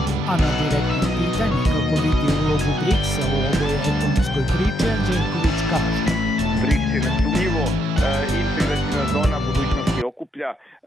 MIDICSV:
0, 0, Header, 1, 7, 480
1, 0, Start_track
1, 0, Tempo, 632244
1, 292, Time_signature, 4, 2, 24, 8
1, 7605, End_track
2, 0, Start_track
2, 0, Title_t, "Lead electric guitar"
2, 0, Program_c, 0, 29
2, 324, Note_on_c, 0, 78, 85
2, 679, Note_off_c, 0, 78, 0
2, 681, Note_on_c, 0, 76, 77
2, 790, Note_off_c, 0, 76, 0
2, 800, Note_on_c, 0, 75, 77
2, 1123, Note_off_c, 0, 75, 0
2, 1149, Note_on_c, 0, 73, 74
2, 1260, Note_off_c, 0, 73, 0
2, 1260, Note_on_c, 0, 75, 87
2, 1504, Note_off_c, 0, 75, 0
2, 1513, Note_on_c, 0, 75, 85
2, 1981, Note_on_c, 0, 80, 87
2, 1998, Note_off_c, 0, 75, 0
2, 2101, Note_off_c, 0, 80, 0
2, 2113, Note_on_c, 0, 78, 85
2, 2228, Note_off_c, 0, 78, 0
2, 2228, Note_on_c, 0, 79, 102
2, 2701, Note_off_c, 0, 79, 0
2, 2707, Note_on_c, 0, 81, 90
2, 3150, Note_off_c, 0, 81, 0
2, 3183, Note_on_c, 0, 79, 94
2, 3882, Note_off_c, 0, 79, 0
2, 3885, Note_on_c, 0, 81, 94
2, 4605, Note_on_c, 0, 83, 98
2, 4631, Note_off_c, 0, 81, 0
2, 4846, Note_on_c, 0, 81, 94
2, 4857, Note_off_c, 0, 83, 0
2, 5077, Note_off_c, 0, 81, 0
2, 5080, Note_on_c, 0, 80, 97
2, 5327, Note_off_c, 0, 80, 0
2, 5330, Note_on_c, 0, 81, 87
2, 5781, Note_off_c, 0, 81, 0
2, 6047, Note_on_c, 0, 79, 103
2, 6537, Note_off_c, 0, 79, 0
2, 6540, Note_on_c, 0, 78, 93
2, 6908, Note_off_c, 0, 78, 0
2, 6918, Note_on_c, 0, 76, 82
2, 7028, Note_off_c, 0, 76, 0
2, 7028, Note_on_c, 0, 74, 78
2, 7605, Note_off_c, 0, 74, 0
2, 7605, End_track
3, 0, Start_track
3, 0, Title_t, "Overdriven electric guitar"
3, 0, Program_c, 1, 29
3, 0, Note_on_c, 1, 43, 91
3, 54, Note_on_c, 1, 50, 67
3, 65, Note_on_c, 1, 55, 77
3, 68, Note_on_c, 1, 59, 84
3, 70, Note_on_c, 1, 62, 84
3, 157, Note_off_c, 1, 62, 0
3, 166, Note_on_c, 1, 62, 74
3, 167, Note_off_c, 1, 43, 0
3, 177, Note_off_c, 1, 55, 0
3, 179, Note_off_c, 1, 59, 0
3, 182, Note_on_c, 1, 59, 72
3, 186, Note_on_c, 1, 55, 62
3, 275, Note_off_c, 1, 62, 0
3, 279, Note_off_c, 1, 50, 0
3, 283, Note_on_c, 1, 47, 95
3, 285, Note_off_c, 1, 55, 0
3, 289, Note_off_c, 1, 59, 0
3, 290, Note_on_c, 1, 54, 86
3, 292, Note_on_c, 1, 59, 107
3, 298, Note_on_c, 1, 63, 107
3, 643, Note_off_c, 1, 63, 0
3, 652, Note_on_c, 1, 63, 68
3, 661, Note_off_c, 1, 59, 0
3, 662, Note_off_c, 1, 54, 0
3, 664, Note_on_c, 1, 59, 66
3, 672, Note_on_c, 1, 54, 63
3, 760, Note_off_c, 1, 47, 0
3, 764, Note_off_c, 1, 54, 0
3, 769, Note_on_c, 1, 47, 88
3, 773, Note_on_c, 1, 54, 98
3, 777, Note_off_c, 1, 63, 0
3, 778, Note_off_c, 1, 59, 0
3, 781, Note_on_c, 1, 59, 106
3, 786, Note_on_c, 1, 63, 109
3, 1000, Note_off_c, 1, 47, 0
3, 1009, Note_on_c, 1, 47, 69
3, 1010, Note_off_c, 1, 54, 0
3, 1019, Note_on_c, 1, 54, 76
3, 1022, Note_off_c, 1, 63, 0
3, 1023, Note_off_c, 1, 59, 0
3, 1026, Note_on_c, 1, 59, 83
3, 1031, Note_on_c, 1, 63, 83
3, 1126, Note_off_c, 1, 63, 0
3, 1129, Note_off_c, 1, 59, 0
3, 1131, Note_off_c, 1, 54, 0
3, 1371, Note_off_c, 1, 47, 0
3, 1494, Note_on_c, 1, 47, 73
3, 1501, Note_on_c, 1, 54, 80
3, 1508, Note_on_c, 1, 59, 86
3, 1520, Note_on_c, 1, 63, 89
3, 1612, Note_off_c, 1, 59, 0
3, 1612, Note_off_c, 1, 63, 0
3, 1615, Note_off_c, 1, 54, 0
3, 1721, Note_off_c, 1, 47, 0
3, 1730, Note_on_c, 1, 47, 86
3, 1736, Note_on_c, 1, 54, 86
3, 1743, Note_on_c, 1, 59, 87
3, 1747, Note_on_c, 1, 63, 96
3, 1833, Note_off_c, 1, 63, 0
3, 1842, Note_on_c, 1, 63, 71
3, 1846, Note_off_c, 1, 59, 0
3, 1851, Note_off_c, 1, 54, 0
3, 1855, Note_on_c, 1, 59, 66
3, 1860, Note_on_c, 1, 54, 63
3, 1962, Note_off_c, 1, 47, 0
3, 1971, Note_on_c, 1, 47, 81
3, 1973, Note_off_c, 1, 54, 0
3, 1977, Note_off_c, 1, 59, 0
3, 1982, Note_off_c, 1, 63, 0
3, 1982, Note_on_c, 1, 54, 73
3, 1986, Note_on_c, 1, 59, 88
3, 1992, Note_on_c, 1, 63, 86
3, 2090, Note_off_c, 1, 63, 0
3, 2097, Note_off_c, 1, 59, 0
3, 2099, Note_on_c, 1, 63, 84
3, 2104, Note_off_c, 1, 54, 0
3, 2107, Note_on_c, 1, 59, 76
3, 2113, Note_on_c, 1, 54, 64
3, 2198, Note_off_c, 1, 47, 0
3, 2202, Note_off_c, 1, 63, 0
3, 2206, Note_off_c, 1, 59, 0
3, 2209, Note_off_c, 1, 54, 0
3, 2211, Note_on_c, 1, 43, 96
3, 2219, Note_on_c, 1, 50, 110
3, 2222, Note_on_c, 1, 55, 101
3, 2229, Note_on_c, 1, 59, 99
3, 2234, Note_on_c, 1, 62, 102
3, 2580, Note_off_c, 1, 62, 0
3, 2586, Note_off_c, 1, 59, 0
3, 2589, Note_on_c, 1, 62, 66
3, 2594, Note_off_c, 1, 55, 0
3, 2595, Note_on_c, 1, 59, 64
3, 2603, Note_on_c, 1, 55, 57
3, 2685, Note_off_c, 1, 43, 0
3, 2692, Note_off_c, 1, 50, 0
3, 2695, Note_on_c, 1, 43, 93
3, 2699, Note_off_c, 1, 55, 0
3, 2701, Note_on_c, 1, 50, 92
3, 2704, Note_off_c, 1, 59, 0
3, 2708, Note_on_c, 1, 55, 93
3, 2709, Note_off_c, 1, 62, 0
3, 2713, Note_on_c, 1, 59, 91
3, 2718, Note_on_c, 1, 62, 105
3, 2924, Note_off_c, 1, 50, 0
3, 2933, Note_on_c, 1, 50, 73
3, 2937, Note_off_c, 1, 55, 0
3, 2939, Note_off_c, 1, 59, 0
3, 2942, Note_off_c, 1, 62, 0
3, 2946, Note_on_c, 1, 55, 81
3, 2948, Note_on_c, 1, 59, 76
3, 2951, Note_on_c, 1, 62, 87
3, 3049, Note_off_c, 1, 62, 0
3, 3051, Note_off_c, 1, 59, 0
3, 3052, Note_off_c, 1, 55, 0
3, 3059, Note_off_c, 1, 50, 0
3, 3174, Note_off_c, 1, 43, 0
3, 3413, Note_on_c, 1, 50, 82
3, 3420, Note_on_c, 1, 55, 79
3, 3423, Note_on_c, 1, 59, 84
3, 3434, Note_on_c, 1, 62, 87
3, 3536, Note_off_c, 1, 62, 0
3, 3539, Note_off_c, 1, 59, 0
3, 3541, Note_off_c, 1, 55, 0
3, 3543, Note_off_c, 1, 50, 0
3, 3651, Note_on_c, 1, 43, 90
3, 3658, Note_on_c, 1, 50, 89
3, 3661, Note_on_c, 1, 55, 83
3, 3670, Note_on_c, 1, 59, 98
3, 3674, Note_on_c, 1, 62, 104
3, 3760, Note_off_c, 1, 62, 0
3, 3769, Note_on_c, 1, 62, 81
3, 3776, Note_off_c, 1, 59, 0
3, 3779, Note_off_c, 1, 55, 0
3, 3785, Note_on_c, 1, 59, 63
3, 3788, Note_on_c, 1, 55, 62
3, 3874, Note_off_c, 1, 50, 0
3, 3883, Note_on_c, 1, 50, 67
3, 3886, Note_off_c, 1, 55, 0
3, 3894, Note_off_c, 1, 62, 0
3, 3895, Note_off_c, 1, 59, 0
3, 3895, Note_on_c, 1, 55, 81
3, 3903, Note_on_c, 1, 62, 89
3, 3904, Note_on_c, 1, 59, 86
3, 3996, Note_off_c, 1, 62, 0
3, 4004, Note_off_c, 1, 59, 0
3, 4005, Note_on_c, 1, 62, 75
3, 4012, Note_off_c, 1, 43, 0
3, 4013, Note_on_c, 1, 59, 66
3, 4019, Note_off_c, 1, 55, 0
3, 4028, Note_on_c, 1, 55, 64
3, 4114, Note_off_c, 1, 50, 0
3, 4115, Note_off_c, 1, 62, 0
3, 4119, Note_off_c, 1, 59, 0
3, 4125, Note_on_c, 1, 45, 100
3, 4127, Note_off_c, 1, 55, 0
3, 4130, Note_on_c, 1, 52, 101
3, 4137, Note_on_c, 1, 57, 93
3, 4140, Note_on_c, 1, 61, 97
3, 4141, Note_on_c, 1, 64, 117
3, 4483, Note_off_c, 1, 64, 0
3, 4492, Note_off_c, 1, 61, 0
3, 4492, Note_on_c, 1, 64, 66
3, 4499, Note_off_c, 1, 57, 0
3, 4501, Note_on_c, 1, 61, 61
3, 4508, Note_on_c, 1, 57, 60
3, 4592, Note_off_c, 1, 45, 0
3, 4599, Note_off_c, 1, 52, 0
3, 4601, Note_on_c, 1, 45, 92
3, 4607, Note_off_c, 1, 57, 0
3, 4607, Note_off_c, 1, 61, 0
3, 4608, Note_on_c, 1, 52, 93
3, 4616, Note_off_c, 1, 64, 0
3, 4616, Note_on_c, 1, 57, 96
3, 4616, Note_on_c, 1, 61, 94
3, 4625, Note_on_c, 1, 64, 97
3, 4836, Note_off_c, 1, 52, 0
3, 4844, Note_off_c, 1, 57, 0
3, 4845, Note_on_c, 1, 52, 77
3, 4853, Note_on_c, 1, 57, 77
3, 4854, Note_off_c, 1, 61, 0
3, 4856, Note_off_c, 1, 64, 0
3, 4863, Note_on_c, 1, 61, 84
3, 4865, Note_on_c, 1, 64, 82
3, 4960, Note_off_c, 1, 64, 0
3, 4966, Note_off_c, 1, 61, 0
3, 4969, Note_off_c, 1, 52, 0
3, 4971, Note_off_c, 1, 57, 0
3, 5087, Note_off_c, 1, 45, 0
3, 5332, Note_on_c, 1, 52, 75
3, 5334, Note_on_c, 1, 57, 76
3, 5345, Note_on_c, 1, 61, 81
3, 5351, Note_on_c, 1, 64, 87
3, 5437, Note_off_c, 1, 61, 0
3, 5440, Note_off_c, 1, 57, 0
3, 5441, Note_off_c, 1, 64, 0
3, 5450, Note_off_c, 1, 52, 0
3, 5563, Note_on_c, 1, 45, 80
3, 5573, Note_on_c, 1, 57, 99
3, 5575, Note_on_c, 1, 52, 93
3, 5576, Note_on_c, 1, 61, 97
3, 5581, Note_on_c, 1, 64, 104
3, 5684, Note_off_c, 1, 64, 0
3, 5693, Note_on_c, 1, 64, 73
3, 5700, Note_off_c, 1, 61, 0
3, 5705, Note_off_c, 1, 57, 0
3, 5709, Note_on_c, 1, 61, 66
3, 5714, Note_on_c, 1, 57, 57
3, 5809, Note_off_c, 1, 52, 0
3, 5818, Note_off_c, 1, 57, 0
3, 5818, Note_on_c, 1, 52, 78
3, 5821, Note_off_c, 1, 61, 0
3, 5825, Note_off_c, 1, 64, 0
3, 5827, Note_on_c, 1, 57, 81
3, 5830, Note_on_c, 1, 61, 79
3, 5835, Note_on_c, 1, 64, 83
3, 5917, Note_off_c, 1, 64, 0
3, 5926, Note_off_c, 1, 61, 0
3, 5926, Note_on_c, 1, 64, 82
3, 5928, Note_off_c, 1, 45, 0
3, 5935, Note_on_c, 1, 61, 72
3, 5940, Note_off_c, 1, 57, 0
3, 5949, Note_on_c, 1, 57, 63
3, 6035, Note_off_c, 1, 64, 0
3, 6040, Note_off_c, 1, 61, 0
3, 6041, Note_off_c, 1, 52, 0
3, 6047, Note_off_c, 1, 57, 0
3, 6055, Note_on_c, 1, 43, 92
3, 6060, Note_on_c, 1, 50, 91
3, 6070, Note_on_c, 1, 55, 90
3, 6072, Note_on_c, 1, 59, 105
3, 6075, Note_on_c, 1, 62, 102
3, 6402, Note_off_c, 1, 62, 0
3, 6411, Note_on_c, 1, 62, 66
3, 6422, Note_off_c, 1, 55, 0
3, 6423, Note_off_c, 1, 59, 0
3, 6426, Note_on_c, 1, 59, 62
3, 6431, Note_on_c, 1, 55, 61
3, 6521, Note_off_c, 1, 43, 0
3, 6526, Note_off_c, 1, 50, 0
3, 6530, Note_on_c, 1, 43, 88
3, 6533, Note_off_c, 1, 55, 0
3, 6535, Note_on_c, 1, 50, 89
3, 6541, Note_off_c, 1, 62, 0
3, 6542, Note_on_c, 1, 55, 92
3, 6544, Note_off_c, 1, 59, 0
3, 6547, Note_on_c, 1, 59, 102
3, 6550, Note_on_c, 1, 62, 110
3, 6769, Note_off_c, 1, 50, 0
3, 6776, Note_off_c, 1, 55, 0
3, 6778, Note_on_c, 1, 50, 73
3, 6785, Note_on_c, 1, 55, 82
3, 6787, Note_off_c, 1, 62, 0
3, 6789, Note_off_c, 1, 59, 0
3, 6792, Note_on_c, 1, 59, 87
3, 6796, Note_on_c, 1, 62, 91
3, 6901, Note_off_c, 1, 55, 0
3, 6901, Note_off_c, 1, 62, 0
3, 6906, Note_off_c, 1, 50, 0
3, 6907, Note_off_c, 1, 59, 0
3, 7013, Note_off_c, 1, 43, 0
3, 7254, Note_on_c, 1, 50, 77
3, 7262, Note_on_c, 1, 55, 82
3, 7270, Note_on_c, 1, 59, 83
3, 7275, Note_on_c, 1, 62, 86
3, 7372, Note_off_c, 1, 55, 0
3, 7373, Note_off_c, 1, 62, 0
3, 7377, Note_off_c, 1, 50, 0
3, 7378, Note_off_c, 1, 59, 0
3, 7493, Note_on_c, 1, 43, 89
3, 7499, Note_on_c, 1, 50, 89
3, 7502, Note_on_c, 1, 55, 94
3, 7507, Note_on_c, 1, 59, 103
3, 7516, Note_on_c, 1, 62, 98
3, 7595, Note_off_c, 1, 62, 0
3, 7605, Note_off_c, 1, 43, 0
3, 7605, Note_off_c, 1, 50, 0
3, 7605, Note_off_c, 1, 55, 0
3, 7605, Note_off_c, 1, 59, 0
3, 7605, End_track
4, 0, Start_track
4, 0, Title_t, "Overdriven electric guitar"
4, 0, Program_c, 2, 29
4, 0, Note_on_c, 2, 43, 87
4, 0, Note_on_c, 2, 50, 80
4, 0, Note_on_c, 2, 55, 85
4, 0, Note_on_c, 2, 59, 98
4, 0, Note_on_c, 2, 62, 90
4, 281, Note_off_c, 2, 43, 0
4, 282, Note_off_c, 2, 50, 0
4, 284, Note_off_c, 2, 55, 0
4, 289, Note_off_c, 2, 62, 0
4, 295, Note_off_c, 2, 59, 0
4, 7605, End_track
5, 0, Start_track
5, 0, Title_t, "Fingered electric bass"
5, 0, Program_c, 3, 33
5, 0, Note_on_c, 3, 37, 84
5, 133, Note_off_c, 3, 37, 0
5, 296, Note_on_c, 3, 35, 94
5, 455, Note_off_c, 3, 35, 0
5, 533, Note_on_c, 3, 35, 88
5, 693, Note_off_c, 3, 35, 0
5, 770, Note_on_c, 3, 35, 93
5, 932, Note_off_c, 3, 35, 0
5, 1019, Note_on_c, 3, 30, 91
5, 1177, Note_off_c, 3, 30, 0
5, 1258, Note_on_c, 3, 39, 88
5, 1577, Note_off_c, 3, 39, 0
5, 1734, Note_on_c, 3, 30, 84
5, 2054, Note_off_c, 3, 30, 0
5, 2215, Note_on_c, 3, 31, 96
5, 2375, Note_off_c, 3, 31, 0
5, 2455, Note_on_c, 3, 31, 80
5, 2615, Note_off_c, 3, 31, 0
5, 2687, Note_on_c, 3, 31, 92
5, 2850, Note_off_c, 3, 31, 0
5, 2933, Note_on_c, 3, 38, 88
5, 3094, Note_off_c, 3, 38, 0
5, 3165, Note_on_c, 3, 35, 97
5, 3488, Note_off_c, 3, 35, 0
5, 3657, Note_on_c, 3, 32, 88
5, 3977, Note_off_c, 3, 32, 0
5, 4133, Note_on_c, 3, 33, 92
5, 4293, Note_off_c, 3, 33, 0
5, 4368, Note_on_c, 3, 33, 80
5, 4530, Note_off_c, 3, 33, 0
5, 4602, Note_on_c, 3, 33, 86
5, 4766, Note_off_c, 3, 33, 0
5, 4847, Note_on_c, 3, 28, 94
5, 5010, Note_off_c, 3, 28, 0
5, 5094, Note_on_c, 3, 37, 91
5, 5415, Note_off_c, 3, 37, 0
5, 5568, Note_on_c, 3, 32, 84
5, 5891, Note_off_c, 3, 32, 0
5, 6058, Note_on_c, 3, 31, 100
5, 6217, Note_off_c, 3, 31, 0
5, 6287, Note_on_c, 3, 31, 93
5, 6449, Note_off_c, 3, 31, 0
5, 6532, Note_on_c, 3, 31, 85
5, 6693, Note_off_c, 3, 31, 0
5, 6772, Note_on_c, 3, 38, 91
5, 6934, Note_off_c, 3, 38, 0
5, 7015, Note_on_c, 3, 35, 97
5, 7336, Note_off_c, 3, 35, 0
5, 7497, Note_on_c, 3, 33, 96
5, 7605, Note_off_c, 3, 33, 0
5, 7605, End_track
6, 0, Start_track
6, 0, Title_t, "Muted overdriven electric guitar strokes"
6, 1135, Note_on_c, 9, 29, 58
6, 1211, Note_off_c, 9, 29, 0
6, 1621, Note_on_c, 9, 29, 58
6, 1697, Note_off_c, 9, 29, 0
6, 3058, Note_on_c, 9, 29, 53
6, 3134, Note_off_c, 9, 29, 0
6, 3546, Note_on_c, 9, 29, 55
6, 3621, Note_off_c, 9, 29, 0
6, 4969, Note_on_c, 9, 29, 50
6, 5045, Note_off_c, 9, 29, 0
6, 5446, Note_on_c, 9, 29, 49
6, 5522, Note_off_c, 9, 29, 0
6, 6910, Note_on_c, 9, 29, 53
6, 6985, Note_off_c, 9, 29, 0
6, 7381, Note_on_c, 9, 29, 53
6, 7457, Note_off_c, 9, 29, 0
6, 7605, End_track
7, 0, Start_track
7, 0, Title_t, "Drums"
7, 53, Note_on_c, 9, 42, 78
7, 129, Note_off_c, 9, 42, 0
7, 292, Note_on_c, 9, 49, 108
7, 295, Note_on_c, 9, 36, 123
7, 368, Note_off_c, 9, 49, 0
7, 371, Note_off_c, 9, 36, 0
7, 536, Note_on_c, 9, 42, 78
7, 612, Note_off_c, 9, 42, 0
7, 776, Note_on_c, 9, 38, 126
7, 776, Note_on_c, 9, 42, 106
7, 852, Note_off_c, 9, 38, 0
7, 852, Note_off_c, 9, 42, 0
7, 1012, Note_on_c, 9, 42, 80
7, 1088, Note_off_c, 9, 42, 0
7, 1254, Note_on_c, 9, 42, 91
7, 1255, Note_on_c, 9, 36, 112
7, 1329, Note_off_c, 9, 42, 0
7, 1331, Note_off_c, 9, 36, 0
7, 1487, Note_on_c, 9, 42, 72
7, 1563, Note_off_c, 9, 42, 0
7, 1613, Note_on_c, 9, 36, 90
7, 1689, Note_off_c, 9, 36, 0
7, 1731, Note_on_c, 9, 42, 95
7, 1732, Note_on_c, 9, 38, 111
7, 1807, Note_off_c, 9, 42, 0
7, 1808, Note_off_c, 9, 38, 0
7, 1967, Note_on_c, 9, 42, 68
7, 2043, Note_off_c, 9, 42, 0
7, 2207, Note_on_c, 9, 42, 94
7, 2212, Note_on_c, 9, 36, 116
7, 2283, Note_off_c, 9, 42, 0
7, 2288, Note_off_c, 9, 36, 0
7, 2327, Note_on_c, 9, 42, 45
7, 2403, Note_off_c, 9, 42, 0
7, 2440, Note_on_c, 9, 42, 69
7, 2516, Note_off_c, 9, 42, 0
7, 2680, Note_on_c, 9, 42, 104
7, 2681, Note_on_c, 9, 38, 125
7, 2756, Note_off_c, 9, 42, 0
7, 2757, Note_off_c, 9, 38, 0
7, 2801, Note_on_c, 9, 42, 44
7, 2877, Note_off_c, 9, 42, 0
7, 2917, Note_on_c, 9, 42, 83
7, 2993, Note_off_c, 9, 42, 0
7, 3041, Note_on_c, 9, 42, 47
7, 3117, Note_off_c, 9, 42, 0
7, 3156, Note_on_c, 9, 42, 87
7, 3168, Note_on_c, 9, 36, 107
7, 3232, Note_off_c, 9, 42, 0
7, 3244, Note_off_c, 9, 36, 0
7, 3401, Note_on_c, 9, 42, 74
7, 3409, Note_on_c, 9, 36, 75
7, 3477, Note_off_c, 9, 42, 0
7, 3485, Note_off_c, 9, 36, 0
7, 3529, Note_on_c, 9, 36, 78
7, 3605, Note_off_c, 9, 36, 0
7, 3641, Note_on_c, 9, 42, 95
7, 3642, Note_on_c, 9, 38, 114
7, 3717, Note_off_c, 9, 42, 0
7, 3718, Note_off_c, 9, 38, 0
7, 3888, Note_on_c, 9, 42, 80
7, 3964, Note_off_c, 9, 42, 0
7, 4128, Note_on_c, 9, 49, 100
7, 4132, Note_on_c, 9, 36, 119
7, 4204, Note_off_c, 9, 49, 0
7, 4208, Note_off_c, 9, 36, 0
7, 4369, Note_on_c, 9, 42, 73
7, 4445, Note_off_c, 9, 42, 0
7, 4613, Note_on_c, 9, 42, 111
7, 4614, Note_on_c, 9, 38, 125
7, 4689, Note_off_c, 9, 42, 0
7, 4690, Note_off_c, 9, 38, 0
7, 4852, Note_on_c, 9, 42, 80
7, 4928, Note_off_c, 9, 42, 0
7, 4977, Note_on_c, 9, 38, 32
7, 5053, Note_off_c, 9, 38, 0
7, 5094, Note_on_c, 9, 42, 100
7, 5095, Note_on_c, 9, 36, 106
7, 5170, Note_off_c, 9, 42, 0
7, 5171, Note_off_c, 9, 36, 0
7, 5335, Note_on_c, 9, 42, 71
7, 5410, Note_off_c, 9, 42, 0
7, 5457, Note_on_c, 9, 36, 83
7, 5533, Note_off_c, 9, 36, 0
7, 5581, Note_on_c, 9, 38, 114
7, 5581, Note_on_c, 9, 42, 95
7, 5657, Note_off_c, 9, 38, 0
7, 5657, Note_off_c, 9, 42, 0
7, 5817, Note_on_c, 9, 42, 74
7, 5892, Note_off_c, 9, 42, 0
7, 6057, Note_on_c, 9, 36, 114
7, 6057, Note_on_c, 9, 42, 100
7, 6133, Note_off_c, 9, 36, 0
7, 6133, Note_off_c, 9, 42, 0
7, 6175, Note_on_c, 9, 42, 44
7, 6251, Note_off_c, 9, 42, 0
7, 6291, Note_on_c, 9, 42, 69
7, 6367, Note_off_c, 9, 42, 0
7, 6530, Note_on_c, 9, 38, 116
7, 6530, Note_on_c, 9, 42, 101
7, 6606, Note_off_c, 9, 38, 0
7, 6606, Note_off_c, 9, 42, 0
7, 6649, Note_on_c, 9, 42, 43
7, 6724, Note_off_c, 9, 42, 0
7, 6770, Note_on_c, 9, 42, 77
7, 6845, Note_off_c, 9, 42, 0
7, 6892, Note_on_c, 9, 42, 48
7, 6968, Note_off_c, 9, 42, 0
7, 7011, Note_on_c, 9, 42, 93
7, 7016, Note_on_c, 9, 36, 105
7, 7087, Note_off_c, 9, 42, 0
7, 7091, Note_off_c, 9, 36, 0
7, 7247, Note_on_c, 9, 42, 70
7, 7255, Note_on_c, 9, 36, 75
7, 7323, Note_off_c, 9, 42, 0
7, 7331, Note_off_c, 9, 36, 0
7, 7375, Note_on_c, 9, 36, 86
7, 7451, Note_off_c, 9, 36, 0
7, 7493, Note_on_c, 9, 42, 102
7, 7494, Note_on_c, 9, 38, 109
7, 7569, Note_off_c, 9, 42, 0
7, 7570, Note_off_c, 9, 38, 0
7, 7605, End_track
0, 0, End_of_file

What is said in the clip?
A na direktno pitanje kako vidi ulogu BRICS-a u ovoj ekonomskoj priči, Anđelković kaže– BRICS je nesumnjivo e, integrativna zona budućnosti okuplja e,